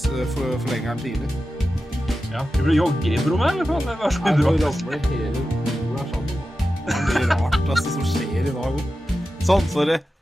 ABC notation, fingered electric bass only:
X:1
M:4/4
L:1/16
Q:1/4=96
K:Fmix
V:1 name="Fingered electric bass" clef=bass
C,,3 B,,2 B,, z C,,2 z F,, z C,, z A,, z | F,,2 z F,, z F,, z C,,2 z F, z F,,2 F, z | C,,3 B,,2 B,, z C,,2 z F,, z G,,2 F,,2 | F,,2 z F,, z F,, z C,,2 z F, z F,,2 F, z |]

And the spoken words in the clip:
forlenger den tidlig. Ja. Du blir jogger inn på rommet, eller faen? Det var så bra. nå ramler hele bordet sammen, nå. Det er mye rart altså, som skjer i dag òg. Sånn, sorry.